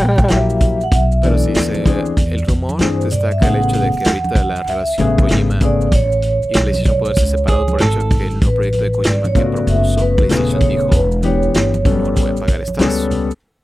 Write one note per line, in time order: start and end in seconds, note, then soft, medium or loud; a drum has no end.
0.00 0.28 A#1 medium
0.00 0.32 G5 loud
0.18 kick loud
0.18 high conga medium
0.18 maracas soft
0.28 0.90 A#1 medium
0.28 0.76 F#3 medium
0.28 0.76 A#3 medium
0.28 0.77 E4 medium
0.28 0.77 G4 medium
0.28 0.83 E5 medium
0.28 snare loud
0.28 closed hi-hat medium
0.28 maracas medium
0.50 maracas soft
0.61 kick medium
0.61 closed hi-hat medium
0.61 low conga medium
0.61 maracas soft
0.81 0.94 F#5 medium
0.81 maracas soft
0.92 1.40 B1 loud
0.92 1.26 E5 loud
0.92 kick loud
0.92 closed hi-hat medium
0.92 maracas medium
1.12 maracas soft
1.22 1.84 E3 medium
1.22 2.12 B3 medium
1.22 1.85 D4 medium
1.22 2.13 A4 medium
1.22 2.45 D5 medium
1.22 closed hi-hat medium
1.22 maracas soft
1.43 muted upright bass stroke soft
1.43 maracas soft
1.55 2.14 D2 medium
1.55 snare loud
1.55 closed hi-hat loud
1.55 maracas medium
1.74 high conga medium
1.74 maracas soft
1.85 2.10 E3 medium
1.85 2.10 C4 medium
1.85 2.11 D4 medium
1.85 2.11 G#4 medium
1.85 kick medium
1.85 closed hi-hat medium
1.85 low conga medium
1.85 maracas soft
2.05 maracas soft
2.17 2.47 E2 loud
2.17 kick medium
2.17 closed hi-hat medium
2.17 maracas medium
2.38 maracas soft
2.48 2.78 F2 medium
2.48 kick medium
2.48 closed hi-hat medium
2.48 maracas soft
2.69 high conga medium
2.69 maracas soft
2.79 3.39 G2 medium
2.79 3.03 E3 medium
2.79 3.04 C4 medium
2.79 3.04 D4 medium
2.79 3.05 G#4 medium
2.79 3.10 C5 medium
2.79 snare loud
2.79 closed hi-hat medium
2.79 maracas medium
3.01 maracas soft
3.11 3.32 D5 loud
3.11 closed hi-hat medium
3.11 low conga medium
3.11 maracas soft
3.31 3.43 E5 medium
3.31 maracas soft
3.41 3.90 A1 loud
3.41 3.88 C#3 medium
3.41 3.89 A3 medium
3.41 3.90 B3 medium
3.41 3.90 G#4 medium
3.41 4.71 F#5 loud
3.41 kick loud
3.41 closed hi-hat medium
3.41 maracas medium
3.63 maracas soft
3.73 closed hi-hat medium
3.73 maracas soft
3.93 muted upright bass stroke soft
3.93 maracas soft
4.04 4.68 E2 medium
4.04 snare loud
4.04 closed hi-hat loud
4.04 maracas medium
4.24 high conga medium
4.24 maracas soft
4.35 kick medium
4.35 closed hi-hat medium
4.35 low conga medium
4.35 maracas soft
4.56 maracas medium
4.67 4.97 C#2 loud
4.67 5.26 E5 medium
4.67 closed hi-hat medium
4.67 maracas medium
4.87 maracas soft
4.97 5.28 A1 medium
4.97 5.45 C#3 medium
4.97 5.46 A3 medium
4.97 5.46 B3 medium
4.97 5.46 G#4 medium
4.97 closed hi-hat medium
4.97 maracas soft
5.18 kick loud
5.18 high conga medium
5.18 maracas soft
5.29 5.90 G#1 medium
5.29 snare loud
5.29 closed hi-hat medium
5.29 maracas medium
5.50 maracas soft
5.60 5.85 C#3 medium
5.60 5.86 A3 medium
5.60 5.86 B3 medium
5.60 5.86 G#4 medium
5.60 kick medium
5.60 closed hi-hat medium
5.60 low conga medium
5.60 maracas soft
5.65 5.95 D5 loud
5.81 maracas soft
5.92 6.41 A1 loud
5.92 6.78 C#5 loud
5.92 kick loud
5.92 closed hi-hat medium
5.92 maracas medium
6.12 maracas soft
6.22 closed hi-hat medium
6.22 maracas soft
6.43 muted upright bass stroke soft
6.43 maracas soft
6.53 7.14 B1 medium
6.53 snare loud
6.53 closed hi-hat loud
6.53 maracas medium
6.74 high conga medium
6.74 maracas soft
6.83 6.87 D5 medium
6.83 kick medium
6.83 closed hi-hat medium
6.83 low conga medium
6.83 maracas soft
6.88 7.77 C#5 medium
7.05 maracas medium
7.17 7.76 C#2 loud
7.17 kick medium
7.17 closed hi-hat medium
7.17 maracas medium
7.37 maracas soft
7.47 7.81 G#4 medium
7.47 kick medium
7.47 closed hi-hat medium
7.47 maracas soft
7.68 high conga medium
7.68 maracas soft
7.78 8.39 G#1 loud
7.78 8.39 A4 loud
7.78 snare medium
7.78 closed hi-hat medium
7.78 maracas medium
8.00 maracas soft
8.10 kick medium
8.10 open hi-hat soft
8.10 low conga medium
8.10 maracas soft
8.31 maracas soft
8.41 9.01 A1 loud
8.41 kick loud
8.41 closed hi-hat medium
8.41 maracas medium
8.47 9.09 B4 loud
8.63 maracas soft
8.72 closed hi-hat medium
8.72 high conga soft
8.72 maracas soft
8.93 maracas soft
9.04 9.64 G#1 medium
9.04 snare loud
9.04 closed hi-hat loud
9.04 maracas medium
9.09 9.25 D5 medium
9.25 9.37 C#5 medium
9.25 high conga medium
9.25 maracas soft
9.35 10.25 C#3 medium
9.35 10.25 A3 medium
9.35 10.26 B3 medium
9.35 9.45 F4 medium
9.35 9.69 D5 loud
9.35 kick medium
9.35 closed hi-hat medium
9.35 low conga medium
9.35 maracas soft
9.44 10.29 F#4 medium
9.56 maracas medium
9.67 10.26 F#1 medium
9.67 9.98 E5 loud
9.67 closed hi-hat medium
9.67 maracas medium
9.88 maracas soft
9.97 10.52 B4 medium
9.97 closed hi-hat medium
9.97 maracas soft
10.18 kick loud
10.18 high conga medium
10.18 maracas soft
10.28 10.89 D#1 medium
10.28 10.91 C#3 medium
10.28 10.92 A3 medium
10.28 10.92 B3 medium
10.28 10.38 F#4 medium
10.28 snare loud
10.28 closed hi-hat medium
10.28 maracas medium
10.37 10.96 G#4 medium
10.50 10.61 C#5 medium
10.50 maracas soft
10.60 10.94 C#5 medium
10.60 kick medium
10.60 closed hi-hat medium
10.60 low conga medium
10.60 maracas soft
10.80 maracas soft
10.92 11.51 E1 loud
10.92 11.09 B4 medium
10.92 kick loud
10.92 closed hi-hat medium
10.92 maracas medium
11.12 maracas soft
11.22 11.70 E3 medium
11.22 11.70 B3 medium
11.22 11.71 D4 medium
11.22 11.71 G4 medium
11.22 13.08 C#5 medium
11.22 closed hi-hat medium
11.22 high conga soft
11.22 maracas soft
11.42 maracas soft
11.54 12.17 G1 medium
11.54 snare loud
11.54 closed hi-hat loud
11.54 maracas medium
11.74 high conga medium
11.74 maracas soft
11.84 11.93 F#3 medium
11.84 12.33 B3 medium
11.84 12.33 C#4 medium
11.84 12.33 A4 medium
11.84 kick medium
11.84 closed hi-hat medium
11.84 low conga medium
11.84 maracas soft
11.91 12.36 G3 medium
12.05 maracas soft
12.17 12.76 A1 loud
12.17 kick medium
12.17 closed hi-hat medium
12.17 maracas medium
12.37 maracas soft
12.47 kick medium
12.47 closed hi-hat medium
12.47 maracas soft
12.68 high conga medium
12.68 maracas soft
12.79 13.35 C#2 medium
12.79 13.26 G3 medium
12.79 13.27 B3 medium
12.79 13.27 C#4 medium
12.79 12.88 G#4 medium
12.79 snare loud
12.79 closed hi-hat medium
12.79 maracas medium
12.88 13.31 A4 medium
13.00 maracas soft
13.11 closed hi-hat medium
13.11 low conga medium
13.11 maracas soft
13.31 maracas soft